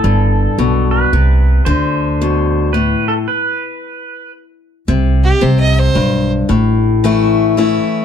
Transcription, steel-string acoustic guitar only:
0.04 G2
0.59 B2
1.13 C3
1.66 D3
2.21 B2
2.74 A2
4.88 C3
5.41 C3
5.95 G2
6.49 A2
7.04 E3 A3 C#4 E4
7.57 E3 A3 C#4 E4

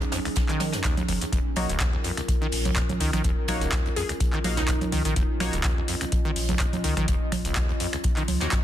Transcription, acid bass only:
0.01 D#2
0.12 F2
0.25 C#2
0.49 D#3
0.73 F#2
0.84 D#2
0.97 D#2
1.08 D#2
1.21 D#2
1.32 D#2
1.69 C#2
1.80 D#2
1.93 D#2
2.04 F2
2.17 C#2
2.41 D#3
2.65 C#2
2.76 D#1
2.89 D#2
3.00 D#3
3.13 D#3
3.24 D#2
3.61 C#2
3.72 D#2
3.85 D#2
3.96 F2
4.09 C#2
4.33 D#3
4.57 C#2
4.68 D#1
4.81 D#2
4.92 D#3
5.05 D#3
5.16 D#2
5.53 C#2
5.64 D#2
5.77 D#2
5.88 F2
6.01 C#2
6.25 D#3
6.49 C#2
6.60 D#1
6.73 D#2
6.84 D#3
6.97 D#3
7.08 D#2
7.45 C#2
7.56 D#2
7.69 D#2
7.80 F2
7.93 C#2
8.17 D#3
8.41 D#2
8.52 F#2

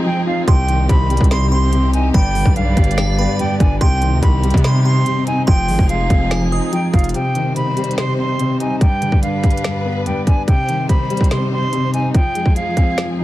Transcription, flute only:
0.06 G5
0.27 F5
0.48 G5
0.89 B5
1.31 C6
1.52 C6
1.94 G#5
2.14 G5
2.56 F5
3.39 G5
3.60 G#5
3.81 G5
4.23 B5
4.64 C6
4.85 C6
5.27 G#5
5.48 G5
5.89 F5
6.73 G5
6.94 F5
7.14 G5
7.56 B5
7.98 C6
8.19 C6
8.60 G#5
8.81 G5
9.23 F5
10.06 G5
10.27 G#5
10.48 G5
10.89 B5
11.31 C6
11.52 C6
11.94 G#5
12.14 G5
12.56 F5

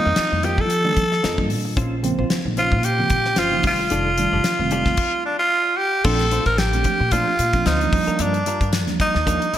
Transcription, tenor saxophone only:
Already playing: D#4
0.45 G4
0.60 A4
2.59 F4
2.85 G4
3.39 F4
3.67 F4
5.25 D4
5.39 F4
5.78 G4
6.04 A4
6.46 A#4
6.58 G4
7.12 F4
7.67 D#4
8.20 D4
9.01 D#4

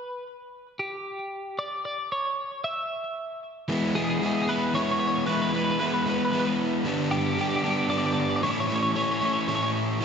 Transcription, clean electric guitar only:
Already playing: B4
0.79 G4
1.59 D5
1.85 D5
2.12 C#5
2.64 E5
3.95 G#4
4.04 G#4
4.10 G#4
4.19 G#4
4.26 G#4
4.34 G#4
4.42 G#4
4.49 B4
4.75 C#5
4.83 C#5
4.91 C#5
4.99 C#5
5.07 C#5
5.16 C#5
5.27 B4
5.33 B4
5.42 B4
5.49 B4
5.56 B4
5.64 B4
5.71 B4
5.80 B4
5.87 B4
5.94 B4
6.02 B4
6.09 B4
6.19 B4
6.25 B4
6.32 B4
6.40 B4
6.47 B4
7.11 G4
7.17 G4
7.26 G4
7.34 G4
7.41 G4
7.48 G4
7.56 G4
7.63 G4
7.71 G4
7.78 G4
7.90 D5
7.98 D5
8.06 D5
8.14 D5
8.20 D5
8.30 D5
8.36 D5
8.43 C#5
8.52 C#5
8.60 C#5
8.67 C#5
8.75 C#5
8.82 C#5
8.96 C#5
9.03 C#5
9.11 C#5
9.17 C#5
9.25 C#5
9.33 C#5
9.41 C#5
9.48 C#5
9.56 C#5
9.63 C#5

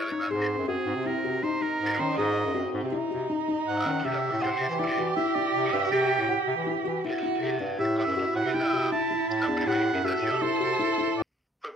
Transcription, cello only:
0.30 C4
1.43 D#4
2.55 C4
2.74 C4
2.93 D#4
4.05 G4
7.04 F#4
7.79 E4
10.04 A4

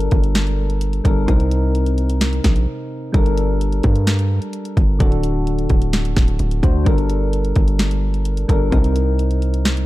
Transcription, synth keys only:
Already playing: G3 D4 A4 A#4
1.04 G3 D4 A4 A#4
1.26 C3 C4 D#4 A#4
3.12 G3 D4 A4 A#4
4.99 D3 D4 F#4 A4
6.63 D3 D4 F#4 C5
6.84 G3 D4 A4 A#4
8.48 G3 D4 A4 A#4
8.70 C3 C4 D#4 A#4

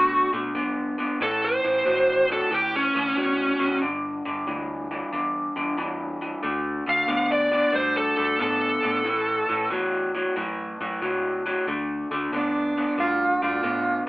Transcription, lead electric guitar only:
Already playing: F#4
1.23 A4
1.45 C5
2.33 A4
2.54 G4
2.76 C#4
6.89 F5
7.32 D5
7.76 C5
7.97 A4
8.42 A4

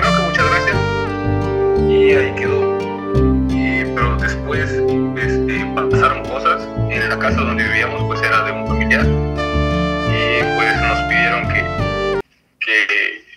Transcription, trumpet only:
0.03 D5
0.38 C5
0.72 A#4
1.07 G4
9.38 D5
10.42 G5
10.76 F5
11.12 F5
11.37 F5
11.45 E5
11.80 D5
12.14 A#4

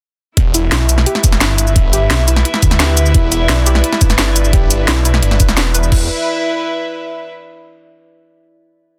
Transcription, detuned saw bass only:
0.37 E1
0.72 B1
1.24 G1
2.10 B1
2.62 D2
3.14 E1
3.49 B1
4.01 G1
4.88 B1
5.23 G1
5.57 E1
5.92 E1

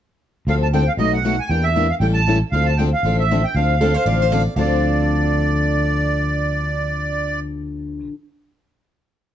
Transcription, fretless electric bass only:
0.47 D2
0.97 B1
1.50 E2
2.00 A1
2.52 D2
3.03 A1
3.55 D2
4.06 A1
4.56 D2

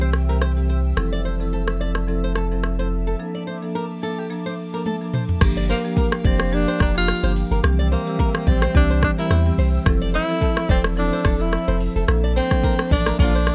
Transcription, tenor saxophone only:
5.70 A#3
6.26 C4
6.54 D4
6.82 D4
6.98 F4
7.93 A#3
8.48 C4
8.76 D4
9.04 D4
9.20 E4
10.15 E4
10.71 C4
10.99 D4
11.42 E4
12.37 C4
12.92 D4
13.20 D4

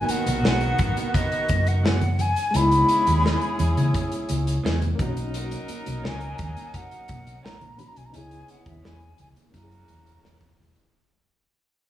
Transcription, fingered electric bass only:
0.28 A#1
0.45 B1
0.80 G#1
1.50 F#1
2.55 C#2
3.07 D#2
3.60 E2
3.78 C#3
4.30 C#2
4.65 E2
5.00 B1
5.88 B1
6.06 C#2
6.40 D#2
7.10 B1
7.45 A#1
7.97 B1
8.15 C#2
8.66 D#2
8.85 E2
9.20 C#2
9.54 F#2
9.89 E2
10.25 E2
10.60 E1

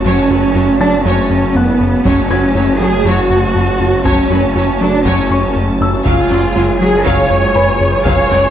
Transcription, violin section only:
Already playing: A5
0.06 C#5
0.32 B4
0.57 C#5
0.81 A4
1.07 C#5
2.06 C#5 A5
2.31 B4
2.56 C#5
2.82 A4
3.07 C#5
4.06 C#5
4.31 B4
4.56 C#5
4.82 A4
5.06 C#5
6.06 F5 G#5
6.31 D5
6.57 F5
6.81 C#5
7.06 F5
8.06 F5
8.31 D5

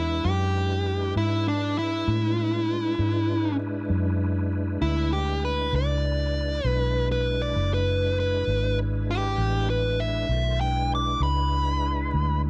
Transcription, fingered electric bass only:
Already playing: E2
0.25 F#2
1.16 G#2
2.08 A2
2.99 G#2
3.90 F#2
4.81 D2
5.73 C#2
6.64 B1
7.56 F#1
8.47 G#1
9.38 A1
10.29 B1
11.20 C#2
12.14 D2

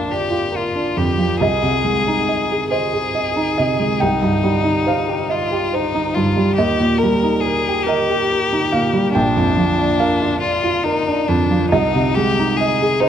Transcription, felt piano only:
Already playing: A#1 F2 F3 D4 F4 A#4 F5 G5
0.09 D5
0.31 F4
0.52 A#4
0.75 D4
0.97 F2
1.17 F3
1.41 C2 D#5
1.63 C3
1.84 G#3
2.07 D#4
2.29 D#5
2.52 G#4
2.71 C5 D#5
2.93 G#4
3.15 D#5
3.36 D#4
3.58 C3 D#5
3.80 G#3
4.00 C2 G5
4.22 G2
4.44 G3
4.64 D#4
4.86 C5 F5
5.08 G4
5.29 D#5
5.51 G4
5.73 C5
5.95 D#4
6.16 G2
6.37 G3
6.58 D#2 D#5
6.80 A#2
7.03 G3
7.23 D#4
7.45 A#4
7.67 G4
7.87 A#4 D#5
8.10 G4
8.31 A#4
8.53 D#4
8.72 A#2 F5
8.93 G3
9.15 A#1 G5
9.36 F2
9.57 F3
9.78 D4
10.00 A#4 F5
10.22 F4
10.42 D5
10.64 F4
10.86 A#4
11.07 D4
11.29 F2
11.51 F3
11.72 C2 D#5
11.95 C3
12.17 G#3
12.39 D#4
12.61 D#5
12.82 G#4
13.01 C5 D#5

